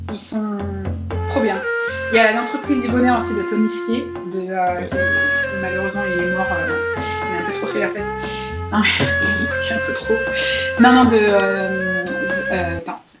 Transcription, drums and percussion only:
0.08 frame drum medium
0.59 frame drum medium
0.85 frame drum medium
1.11 frame drum medium
2.13 frame drum medium
2.64 frame drum medium
2.89 frame drum medium
3.14 frame drum medium
4.15 frame drum medium
4.67 frame drum medium
4.92 frame drum medium
5.17 frame drum medium
6.19 frame drum medium
6.71 frame drum medium
6.96 frame drum medium
7.22 frame drum medium
8.23 frame drum medium
8.74 frame drum medium
9.00 frame drum medium
9.25 frame drum medium
10.27 frame drum medium
10.77 frame drum medium
11.02 frame drum medium
11.28 frame drum medium
12.30 frame drum medium

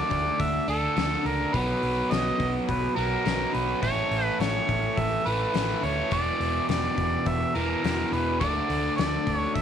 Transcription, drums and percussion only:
0.11 kick medium
0.11 open hi-hat soft
0.40 kick loud
0.40 open hi-hat medium
0.68 open hi-hat soft
0.97 snare loud
0.97 open hi-hat medium
1.26 open hi-hat soft
1.54 kick medium
1.54 open hi-hat medium
1.83 open hi-hat soft
2.11 snare loud
2.11 open hi-hat medium
2.40 kick medium
2.40 open hi-hat soft
2.69 kick medium
2.69 open hi-hat medium
2.98 open hi-hat soft
3.26 snare medium
3.26 open hi-hat medium
3.54 open hi-hat soft
3.83 kick medium
3.83 open hi-hat medium
4.12 open hi-hat medium
4.40 snare loud
4.40 open hi-hat medium
4.69 kick medium
4.69 open hi-hat medium
4.97 kick loud
4.97 open hi-hat medium
5.27 open hi-hat soft
5.54 snare loud
5.54 open hi-hat medium
5.83 open hi-hat soft
6.11 kick loud
6.11 open hi-hat medium
6.41 open hi-hat medium
6.69 snare loud
6.69 open hi-hat medium
6.98 kick medium
6.98 open hi-hat soft
7.26 kick loud
7.26 open hi-hat medium
7.55 open hi-hat soft
7.84 snare loud
7.84 open hi-hat medium
8.13 open hi-hat soft
8.41 kick loud
8.41 open hi-hat medium
8.70 open hi-hat medium
8.98 snare loud
8.98 open hi-hat medium
9.27 kick medium
9.27 open hi-hat medium
9.56 kick loud
9.56 open hi-hat medium

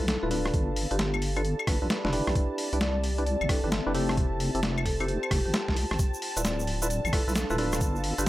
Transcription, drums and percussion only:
0.08 snare loud
0.08 closed hi-hat medium
0.31 open hi-hat loud
0.46 cross-stick medium
0.54 kick loud
0.54 closed hi-hat medium
0.76 open hi-hat loud
0.91 closed hi-hat medium
0.99 snare loud
0.99 closed hi-hat medium
1.14 claves medium
1.22 open hi-hat loud
1.37 closed hi-hat soft
1.37 claves medium
1.45 closed hi-hat medium
1.59 claves medium
1.67 kick loud
1.67 cross-stick medium
1.67 open hi-hat loud
1.90 snare loud
1.90 closed hi-hat medium
2.05 snare medium
2.13 open hi-hat loud
2.27 cross-stick medium
2.35 kick loud
2.35 closed hi-hat medium
2.58 open hi-hat loud
2.73 closed hi-hat medium
2.81 snare loud
2.81 closed hi-hat medium
3.04 open hi-hat medium
3.18 closed hi-hat soft
3.26 closed hi-hat medium
3.41 claves medium
3.49 kick loud
3.49 cross-stick medium
3.49 open hi-hat loud
3.72 snare loud
3.72 closed hi-hat medium
3.95 open hi-hat medium
4.09 cross-stick medium
4.17 kick loud
4.17 closed hi-hat medium
4.40 open hi-hat loud
4.55 closed hi-hat medium
4.63 snare loud
4.63 closed hi-hat medium
4.78 claves medium
4.86 kick medium
4.86 open hi-hat medium
5.00 closed hi-hat soft
5.00 claves medium
5.08 closed hi-hat medium
5.23 claves medium
5.31 kick loud
5.31 cross-stick medium
5.31 open hi-hat loud
5.54 snare loud
5.54 closed hi-hat medium
5.68 kick medium
5.68 snare medium
5.76 open hi-hat medium
5.91 cross-stick medium
5.99 kick loud
5.99 closed hi-hat medium
5.99 shaker medium
6.14 shaker soft
6.22 open hi-hat loud
6.37 closed hi-hat medium
6.37 shaker medium
6.45 snare loud
6.45 closed hi-hat medium
6.45 shaker medium
6.59 shaker soft
6.67 open hi-hat medium
6.82 closed hi-hat soft
6.82 shaker medium
6.90 closed hi-hat medium
6.90 shaker medium
7.05 claves medium
7.05 shaker soft
7.13 kick loud
7.13 cross-stick medium
7.13 open hi-hat loud
7.29 shaker medium
7.35 snare loud
7.35 closed hi-hat medium
7.35 shaker medium
7.50 shaker soft
7.58 open hi-hat medium
7.72 cross-stick medium
7.72 shaker medium
7.81 kick loud
7.81 closed hi-hat medium
7.81 shaker medium
7.96 shaker soft
8.04 open hi-hat loud
8.18 closed hi-hat medium
8.18 shaker medium

